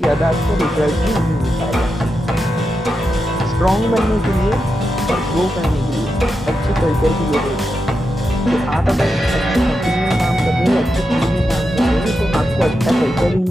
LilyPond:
<<
  \new Staff \with { instrumentName = "Lead electric guitar" } { \time 4/4 \key a \mixolydian \tempo 4 = 107 r1 | r1 | r1 | r1 |
cis''4. fis''4. e''8 cis''8 | cis''4. b'8 cis''8 b'8 a'8. r16 | }
  \new Staff \with { instrumentName = "Clean electric guitar" } { \time 4/4 \key a \mixolydian r8 <fis a cis' e'>16 r8 <fis a cis' e'>16 r16 <fis a cis' e'>16 r8. <fis a cis' e'>16 r4 | r8 <fis a cis' e'>16 r8 <fis a cis' e'>16 r16 <fis a cis' e'>16 r8. <fis a cis' e'>16 r4 | r8 <g a d' g'>16 r8 <g a d' g'>16 r16 <g a d' g'>16 r8. <g a d' g'>16 r4 | r8 <g a d' g'>16 r8 <g a d' g'>16 r16 <g a d' g'>16 r8. <g a d' g'>16 r4 |
a,8 fis8 fis8 cis'8 a8 fis8 cis'8 e'8 | a,8 fis8 fis8 cis'8 a8 fis8 cis'8 g8 | }
  \new Staff \with { instrumentName = "Overdriven electric guitar" } { \clef bass \time 4/4 \key a \mixolydian <a, e a>1 | <a, e a>2.~ <a, e a>8 <g, d g>8~ | <g, d g>2.~ <g, d g>8 <g, d g>8~ | <g, d g>2.~ <g, d g>8 r8 |
r1 | r1 | }
  \new Staff \with { instrumentName = "Fingered electric bass" } { \clef bass \time 4/4 \key a \mixolydian a,,8 a,,8 a,,4 a,,4 a,,8 a,,8 | a,,4 a,,8 a,,8 a,,4 a,,8 g,,8 | g,,8 g,,8 g,,4 g,,4 g,,8 g,,8 | g,,4 g,,8 g,,8 g,,4 g,,4 |
a,,8 a,,8 cis,8 a,,8 a,,8 e,8 a,,4 | a,,8 a,,8 a,,8 a,,8 e,,8 a,8 a,,8 g,,8 | }
  \new DrumStaff \with { instrumentName = "Drums" } \drummode { \time 4/4 <hho bd>8 hho8 <hho ss>8 hho8 <hho bd>8 hho8 <hho ss>8 <hho bd>8 | <hho bd>8 hho8 <hho ss>8 hho8 <hho bd>8 hho8 <hho ss>8 <hho bd>8 | <hho bd>8 hho8 <hho ss>8 hho8 <hho bd>8 hho8 <hho ss>8 <hho bd>8 | <hho bd>8 hho8 <hho ss>8 hho8 <hho bd>8 hho8 sn8 toml16 tomfh16 |
<cymc bd>8 hh8 <hh sn>8 hh8 <hh bd>8 <hh bd>8 <hh sn>8 hh16 sn16 | <hh bd>8 hh8 <hh sn>8 hh8 <hh bd>8 <hh bd>8 <hh sn>8 <hh bd>8 | }
>>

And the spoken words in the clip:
ज़्यादा आपको रिज़ल्ट भी नहीं मिल पाएगा। स्ट्रॉन्ग बनने के लिए और ग्रो करने के लिए अच्छी कल्चर की ज़रूरत होती है। तो आप अगर एक अच्छी कंपनी में काम कर रहे हो, अच्छी टीम में काम कर रहे हो तो आपको अच्छा कल्चर भी